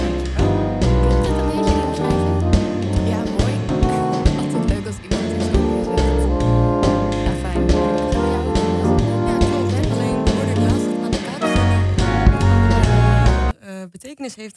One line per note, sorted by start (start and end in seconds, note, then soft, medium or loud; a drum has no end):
0.00 0.37 C2 medium
0.00 0.22 G#3 medium
0.00 0.22 C4 medium
0.00 0.22 D4 medium
0.00 0.22 F4 medium
0.25 ride medium
0.39 0.80 G1 medium
0.39 0.65 D#3 medium
0.39 0.80 F3 medium
0.39 0.65 G3 medium
0.39 0.79 G3 medium
0.39 0.65 B3 medium
0.39 0.79 B3 medium
0.39 0.65 D4 medium
0.39 0.80 D#4 medium
0.39 0.65 F4 medium
0.39 kick soft
0.39 ride medium
0.81 1.23 B1 loud
0.81 1.24 G3 medium
0.81 1.24 D4 medium
0.81 1.25 F4 medium
0.81 1.25 B4 loud
0.81 kick soft
0.81 snare medium
0.81 hi-hat pedal medium
0.81 ride medium
1.10 snare soft
1.10 ride soft
1.24 1.51 C2 medium
1.24 1.52 G3 medium
1.24 1.52 D4 medium
1.24 1.53 D#4 medium
1.24 1.54 A#4 loud
1.24 kick soft
1.24 ride medium
1.53 1.93 G3 medium
1.53 1.93 D4 medium
1.53 1.94 D#4 medium
1.53 1.94 A4 loud
1.53 muted upright bass stroke soft
1.67 2.09 D#2 medium
1.67 kick soft
1.67 snare medium
1.67 hi-hat pedal medium
1.67 ride medium
1.96 2.37 D#3 medium
1.96 2.37 A#3 medium
1.96 2.37 D4 medium
1.96 2.37 G4 loud
1.96 ride soft
2.10 2.52 F2 medium
2.10 kick soft
2.10 ride medium
2.40 2.80 A#3 medium
2.40 2.80 D4 medium
2.40 2.80 D#4 medium
2.40 2.80 F4 medium
2.53 2.95 G2 medium
2.53 kick soft
2.53 snare medium
2.53 hi-hat pedal soft
2.53 ride medium
2.82 3.24 F#3 medium
2.82 3.24 A3 medium
2.82 3.24 C4 medium
2.82 3.25 D#4 medium
2.82 ride soft
2.96 3.23 F#2 medium
2.96 kick soft
2.96 ride medium
3.25 3.68 F#3 medium
3.25 3.68 A3 medium
3.25 3.68 C4 medium
3.25 3.68 D4 medium
3.25 muted upright bass stroke soft
3.25 snare soft
3.39 3.66 A2 medium
3.39 kick soft
3.39 snare medium
3.39 hi-hat pedal medium
3.39 ride medium
3.67 4.23 D#3 medium
3.67 4.23 A3 medium
3.67 4.23 C4 medium
3.67 4.23 D4 medium
3.67 4.23 F#4 medium
3.67 muted upright bass stroke soft
3.67 ride soft
3.81 4.24 C3 medium
3.81 4.22 D#3 medium
3.81 4.22 A3 medium
3.81 4.22 C4 medium
3.81 4.22 F#4 loud
3.81 kick soft
3.81 ride medium
4.12 snare soft
4.25 4.67 D3 loud
4.25 4.59 F#3 medium
4.25 4.59 A3 medium
4.25 4.59 C4 medium
4.25 4.59 D4 medium
4.25 kick soft
4.25 snare medium
4.25 hi-hat pedal medium
4.25 ride medium
4.53 4.66 F3 medium
4.53 4.67 A3 medium
4.53 4.67 A#3 medium
4.53 4.67 D4 medium
4.53 4.67 A4 medium
4.68 4.95 G2 medium
4.68 kick soft
4.68 ride medium
4.97 muted upright bass stroke soft
5.11 5.53 F2 medium
5.11 5.52 A3 medium
5.11 5.52 A#3 medium
5.11 5.52 D4 medium
5.11 5.51 F4 medium
5.11 kick soft
5.11 snare medium
5.11 hi-hat pedal medium
5.11 ride medium
5.40 snare medium
5.40 ride soft
5.54 5.81 D2 medium
5.54 6.20 F3 medium
5.54 5.83 F3 medium
5.54 6.20 G3 medium
5.54 6.20 A#3 medium
5.54 5.84 A#3 medium
5.54 6.20 D4 medium
5.54 5.82 D4 medium
5.54 6.20 G4 medium
5.54 5.83 A4 medium
5.54 kick soft
5.54 ride medium
5.82 6.27 F3 medium
5.82 6.26 D4 medium
5.82 6.27 A4 medium
5.82 6.26 A#4 loud
5.82 muted upright bass stroke soft
5.97 6.39 C2 medium
5.97 kick soft
5.97 snare medium
5.97 hi-hat pedal medium
5.97 ride medium
6.27 7.55 G#3 medium
6.27 7.56 D4 loud
6.27 7.55 F4 medium
6.27 7.55 C5 loud
6.40 6.67 A#1 medium
6.40 kick soft
6.40 ride medium
6.82 7.25 G#1 medium
6.82 7.08 F3 medium
6.82 7.08 G#3 medium
6.82 7.09 C4 medium
6.82 7.09 D4 medium
6.82 7.09 G4 medium
6.82 kick soft
6.82 snare medium
6.82 hi-hat pedal medium
6.82 ride medium
7.12 ride medium
7.26 7.68 C2 medium
7.26 kick soft
7.55 8.09 F3 medium
7.55 8.09 G#3 medium
7.55 8.10 C4 medium
7.55 8.09 D4 medium
7.55 8.10 F4 medium
7.69 8.10 D2 loud
7.69 8.09 G#3 medium
7.69 8.09 D4 medium
7.69 8.10 F4 medium
7.69 8.09 C5 loud
7.69 kick soft
7.69 snare medium
7.69 hi-hat pedal medium
7.69 ride medium
7.98 ride soft
8.12 8.53 D#2 medium
8.12 8.40 G3 medium
8.12 8.40 D4 medium
8.12 8.40 F4 medium
8.12 8.40 A#4 loud
8.12 kick soft
8.12 ride medium
8.43 8.85 G3 medium
8.43 8.85 D4 medium
8.43 8.85 F4 medium
8.43 8.85 A4 loud
8.55 8.96 F2 medium
8.55 kick soft
8.55 snare medium
8.55 hi-hat pedal medium
8.55 ride medium
8.83 9.37 D#3 medium
8.83 8.98 F3 medium
8.83 9.38 G3 medium
8.83 9.38 A#3 medium
8.83 8.98 A#3 medium
8.83 9.38 D4 medium
8.83 8.98 D4 medium
8.83 9.38 F4 medium
8.83 8.98 G4 loud
8.97 9.24 A2 medium
8.97 9.67 G3 medium
8.97 9.67 A#3 medium
8.97 9.67 D4 medium
8.97 9.67 F4 loud
8.97 kick soft
8.97 ride medium
9.27 muted upright bass stroke soft
9.41 9.82 G2 medium
9.41 kick soft
9.41 snare medium
9.41 hi-hat pedal medium
9.41 ride medium
9.69 9.85 F3 medium
9.69 9.85 G3 medium
9.69 9.85 A#3 medium
9.69 9.85 D#4 medium
9.69 snare soft
9.69 ride soft
9.83 10.10 A2 medium
9.83 10.53 D#3 medium
9.83 10.53 G3 medium
9.83 10.53 A3 medium
9.83 10.53 C4 loud
9.83 kick soft
9.83 ride medium
10.11 muted upright bass stroke soft
10.26 10.68 G2 medium
10.26 kick soft
10.26 snare medium
10.26 hi-hat pedal medium
10.26 ride medium
10.55 11.09 F3 medium
10.55 11.13 F3 medium
10.55 11.09 G#3 medium
10.55 11.13 G#3 medium
10.55 11.10 A#3 medium
10.55 11.13 A#3 medium
10.55 11.10 D4 medium
10.55 11.13 D4 medium
10.55 11.10 F4 medium
10.55 ride soft
10.69 kick soft
10.69 ride medium
11.12 kick soft
11.12 snare medium
11.12 hi-hat pedal medium
11.12 ride medium
11.41 11.81 F#3 medium
11.41 11.81 A#3 loud
11.41 11.81 C#4 loud
11.41 11.81 D#4 medium
11.41 11.81 F#4 medium
11.41 11.81 A#4 medium
11.41 11.81 D#5 loud
11.41 ride soft
11.55 11.97 F#1 medium
11.55 13.25 C#3 medium
11.55 13.51 F#3 medium
11.55 13.24 G#3 medium
11.55 13.25 F#4 medium
11.55 kick soft
11.55 ride medium
11.96 12.39 G#1 medium
11.96 12.24 A#3 medium
11.96 12.24 C#4 medium
11.96 12.26 C#4 medium
11.96 12.26 F4 medium
11.96 12.24 F#4 medium
11.96 12.25 A#4 medium
11.96 12.26 F#5 loud
11.96 kick soft
11.96 snare soft
11.96 hi-hat pedal medium
11.96 ride medium
12.25 12.40 A#2 medium
12.25 12.38 C#3 medium
12.25 12.40 G#3 medium
12.25 12.41 F#4 medium
12.25 12.41 C#5 medium
12.25 12.41 F5 medium
12.25 12.41 G#5 medium
12.25 kick medium
12.39 12.82 F#1 medium
12.39 12.81 C#3 loud
12.39 12.82 F#3 loud
12.39 12.82 A#3 loud
12.39 12.82 F#4 medium
12.39 12.83 C#5 medium
12.39 12.83 F5 medium
12.39 12.84 A#5 loud
12.39 kick soft
12.39 ride medium
12.69 snare medium
12.81 13.25 A#1 loud
12.81 13.25 A#2 medium
12.81 13.25 C#3 medium
12.81 13.25 G#3 medium
12.81 13.26 F#4 medium
12.81 13.26 C#5 medium
12.81 13.26 F5 medium
12.81 13.26 G#5 loud
12.81 kick soft
12.81 hi-hat pedal medium
12.81 ride medium
13.23 13.51 C2 medium
13.23 13.51 C3 medium
13.23 13.51 A#3 loud
13.23 13.51 A#3 medium
13.23 13.51 D#4 loud
13.23 13.51 D#4 medium
13.23 13.51 F#4 medium
13.23 13.51 A#4 medium
13.23 13.51 C5 loud
13.23 13.51 F#5 loud
13.23 kick soft
13.23 snare soft
13.23 ride medium